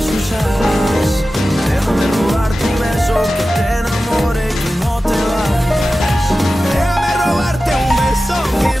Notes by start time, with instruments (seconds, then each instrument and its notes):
Already playing: upright bass C2
0.12 snare, hi-hat pedal
0.20 upright bass G2
0.30 upright bass D#2, snare
0.43 upright bass G#1, grand piano A#4, brush sweep, kick
0.60 grand piano D#3 G#3 A#3 C4, snare, ride
0.64 grand piano G#4
0.74 hi-hat pedal
0.93 grand piano D#3 G3 A#3 D#4 C5, snare
1.05 upright bass C2, brush sweep, kick
1.36 grand piano D#3 G3 A#3 C4, snare, hi-hat pedal
1.56 snare
1.68 upright bass G1, brush sweep, kick
1.87 grand piano F3 A3 A#3 C#4
2.00 snare, hi-hat pedal
2.09 upright bass A#1
2.18 upright bass C#2, grand piano E3 G#3 A#3 E4
2.31 upright bass F#1, brush sweep, kick
2.51 snare
2.62 grand piano E3 G#3 A#3 D#4, snare, hi-hat pedal
2.83 snare
2.95 upright bass F1, grand piano F5, brush sweep, kick
3.16 grand piano D#5
3.28 snare, hi-hat pedal
3.38 snare
3.45 grand piano F5, muted upright bass stroke, snare
3.49 snare
3.59 upright bass C2, brush sweep, kick
3.92 snare, hi-hat pedal
4.02 upright bass D#2
4.10 upright bass C2, grand piano E3 G#3 B3 D#4, snare
4.23 upright bass C#2, brush sweep, kick
4.55 snare, hi-hat pedal
4.86 upright bass F#2, brush sweep, kick
5.04 grand piano E3 G#3 A#3 D#4
5.17 snare, hi-hat pedal
5.28 upright bass E2
5.37 upright bass C2, snare
5.48 upright bass B1, brush sweep, kick
5.52 grand piano F5
5.71 grand piano D#5
5.81 snare, hi-hat pedal
6.00 grand piano G#5, snare, ride
6.12 upright bass F#1, brush sweep
6.30 grand piano F#3 G#3 C#4 D#4
6.44 snare, hi-hat pedal
6.63 grand piano C#5, muted upright bass stroke, snare
6.75 upright bass G1, grand piano F5, brush sweep, kick
6.97 grand piano G#5
7.08 snare, hi-hat pedal
7.25 grand piano F3 G#3 B3 D4
7.39 upright bass B1, brush sweep, kick
7.61 grand piano F5
7.71 grand piano G5, snare, hi-hat pedal
7.90 grand piano A#5, kick, crash
8.01 upright bass C2, brush sweep
8.34 snare, hi-hat pedal
8.52 grand piano G3 A#3 C4 D#4 G5
8.65 upright bass G1, grand piano A#5, brush sweep, kick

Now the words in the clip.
sus alas. Déjame robarte un beso que te enamore y tú no te vayas. Déjame robarte un beso que